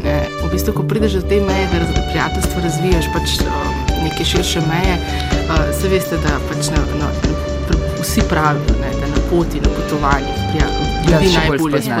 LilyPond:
<<
  \new Staff \with { instrumentName = "Violin section" } { \time 4/4 \key g \lydian \tempo 4 = 125 d''4. r4 d''8 g''8 fis''8~ | fis''4 fis''4 a''4 a''4 | g''4 fis''4 g''8 fis''8 e''8 d''8~ | d''8. cis''8. d''4. d''4 |
d''2 cis''4. r8 | d''4 g''4 g''4 a''4 | }
  \new Staff \with { instrumentName = "Felt piano" } { \time 4/4 \key g \lydian <d' g' b' d''>8 r8 <d' g' b' d''>8 r8 <d' g' b' d''>8 r8 <d' g' b' cis''>8 r8 | <d' fis' a' d''>8 r8 <d' fis' a' d''>8 r8 <d' fis' a' e''>8 r8 <d' fis' a' cis''>8 r8 | <d' g' b' d''>8 r8 <d' g' b' d''>8 r8 <d' g' b' e''>8 r8 <d' g' b' d''>8 <d' fis' b' d''>8~ | <d' fis' b' d''>8 r8 <d' fis' b' d''>8 r8 <d' fis' b' d''>8 r8 <d' fis' b' d''>8 r8 |
<d' g' b' d''>8 r8 <d' g' bes' b' d''>8 r8 <cis' e' a' cis''>8 r8 <cis' e' a' cis''>8 r8 | <d' g' a' b'>8 r8 <d' g' a' cis''>8 r8 <d' g' a' b'>8 r8 <d' g' a' d''>8 r8 | }
  \new Staff \with { instrumentName = "Felt piano" } { \clef bass \time 4/4 \key g \lydian d4. r2 r8 | d4. r2 r8 | d4. r2 d8~ | d4 r2. |
d4. r8 a,4. r8 | g,4. r2 r8 | }
  \new Staff \with { instrumentName = "String section" } { \time 4/4 \key g \lydian r1 | r1 | r1 | r1 |
r1 | <d a b g'>1 | }
  \new Staff \with { instrumentName = "Analog synth bass" } { \clef bass \time 4/4 \key g \lydian d,8 r16 d,16 d,8 d8 d,8 d,8 d,8 cis,8 | d,8 r16 d,16 d,8 d8 d,8 d,8 d,8 cis,8 | d,8 r16 d,16 d,8 d8 d,8 d,8 d,8 d,8~ | d,8 r16 d,16 d,8 d8 d,8 d,8 d,8 cis,8 |
d,8 r16 d,16 d,8 d8 a,,8 a,,8 a,,8 fis,,8 | g,,8 r16 g,,16 g,,8 g,8 g,,8 g,,8 g,,8 fis,,8 | }
  \new DrumStaff \with { instrumentName = "Drums" } \drummode { \time 4/4 r4 r4 r4 sn8 toml16 tomfh16 | <hh bd>8 hh8 <hc hh bd sn>8 hh8 <hh bd>8 hh8 <hc hh bd sn>8 hh8 | <hh bd>8 hh8 <hc hh bd sn>8 hh8 <hh bd>8 hh8 <hc hh bd sn>8 <hh bd>8 | hh8 hh8 <hc hh bd sn>8 hh8 <hh bd>8 hh16 sn16 <hc hh bd sn>8 hh8 |
<hh bd>8 hh8 <hc hh bd sn>8 hh8 <hh bd>8 hh16 sn16 <hc hh bd sn>8 hh8 | <cymc bd>8 hh8 <hc hh bd sn>8 <hh tomfh>8 <hh bd>16 hh16 <hh tomfh>8 <hc hh bd sn>16 tomfh16 hh16 tomfh16 | }
>>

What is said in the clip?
Ne. V bistvu, ko prideš do te meje, da raz, prijateljstvo razviješ pač, um, neke širše meje, uh, se veste, da pač na, na, na, vsi pravijo, ne, da na poti, na potovanjih prija, ljudi bolj najbolje spoznaš.